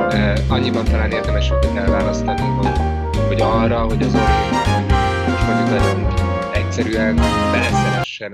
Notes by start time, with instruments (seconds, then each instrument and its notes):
Already playing: upright bass D2, trombone section F3 C4 D4 G#4
0.00 grand piano D5
0.11 upright bass C2, steel-string acoustic guitar D3 G#3 C4 F4, kick, hi-hat pedal, ride
0.36 ride
0.49 steel-string acoustic guitar G2 F3 B3 D4, upright bass G2, grand piano A3 B3 F4, kick
0.62 snare
0.74 snare, ride
0.86 upright bass D2, steel-string acoustic guitar G2 F3 B3 D4, kick, hi-hat pedal, ride
1.11 trombone section D#3 A#3 C4 G4, grand piano D5, muted upright bass stroke, ride
1.24 upright bass C2, steel-string acoustic guitar C3 A#3 D#4 G4, kick, ride
1.29 grand piano D#5
1.51 grand piano C#5
1.62 upright bass D#2, steel-string acoustic guitar C3 A#3 D#4 G4, grand piano A#4, kick, hi-hat pedal, ride
1.87 grand piano G3 A#3 D#4 C#5, kick, ride
2.00 upright bass A#1, steel-string acoustic guitar C3 A#3 D#4 G4, grand piano D#5, ride
2.28 grand piano G5
2.38 upright bass C2, steel-string acoustic guitar C3 A#3 D#4 G4, grand piano A#5, kick, hi-hat pedal, ride
2.63 trombone section D#3 A#3 C#4 G4, grand piano G#5, snare, ride
2.75 upright bass D#2, trombone section D#3 A#3 C#4 G4, steel-string acoustic guitar D#3 A#3 C#4 G4, kick, ride
2.80 grand piano G5
3.03 grand piano A#4
3.13 upright bass G#1, steel-string acoustic guitar D#3 A#3 C#4 G4, grand piano C#5, kick, hi-hat pedal, ride
3.39 grand piano G3 C#4 F4 G5, ride
3.51 upright bass A#1, steel-string acoustic guitar D#3 A#3 C#4 G4, kick
3.65 upright bass G1
3.77 upright bass D#1
3.89 upright bass C#2, steel-string acoustic guitar D#3 A#3 C#4 G4, hi-hat pedal
4.02 snare
4.14 trombone section A#3 C4 G4, trumpet section F4 A#4 C5 G5, snare
4.27 upright bass D#2, steel-string acoustic guitar D#3 C4 F4 G4, kick, crash
4.52 trombone section C3 G3 A#3, trumpet section G4 C5 F5 A#5, snare
4.64 upright bass G2, steel-string acoustic guitar D#3 C4 F4 G4, trombone section G#3, trumpet section F4 A#4 D5 G#5, kick, hi-hat pedal, ride
4.88 trombone section A#3 C4 G4, trumpet section F4 A#4 C5 G5, kick, crash
5.03 upright bass F2, steel-string acoustic guitar D#3 C4 F4 G4
5.26 trombone section A#3 C4 F4, trumpet section C4 G4 A#4 F5, snare
5.41 upright bass A#2, steel-string acoustic guitar D#3 C4 F4 G4, kick, hi-hat pedal, ride
5.54 snare
5.66 trombone section F3 A#3 C#4 G4, snare, ride
5.76 upright bass G2, steel-string acoustic guitar G2, trombone section F3 A#3 C#4, trumpet section F4, kick, ride
5.80 steel-string acoustic guitar F3 A#3 C#4, trumpet section A#3 G4 C#5
6.01 trombone section F3 A#3 C#4, trumpet section G4, kick
6.06 trumpet section A#3 F4 C#5
6.17 upright bass F2, steel-string acoustic guitar G2 F3 A#3 C#4, kick, hi-hat pedal, ride
6.42 muted upright bass stroke, ride
6.55 steel-string acoustic guitar F#2 E3 A#3 D#4, upright bass F#2, kick, ride
6.80 snare
6.93 upright bass D#2, steel-string acoustic guitar F#2 E3 A#3 D#4, kick, hi-hat pedal, ride
7.17 trombone section F3 G#3 C4 D#4 G#4, kick, crash
7.22 trumpet section C4 F4 G#4 D#5
7.31 steel-string acoustic guitar F2 D#3 G#3 C4, upright bass F2
7.43 snare
7.56 trombone section C3 D#3 G#3, snare
7.61 trumpet section F4 C5 D#5 G#5
7.68 upright bass C2, steel-string acoustic guitar F2 D#3 G#3 C4, trombone section G4, kick, hi-hat pedal, ride
7.73 trumpet section D#4 G#4 C5 G5
7.93 trombone section G#3 C4 F4, trumpet section D#4 C5 F5, ride
7.97 trumpet section G#4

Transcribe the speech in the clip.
Annyiban talán érdemes őket elválasztani, hogy, hogy arra, hogy az Orin mondjuk, most mondjuk nagyon egyszerűen beleszeressen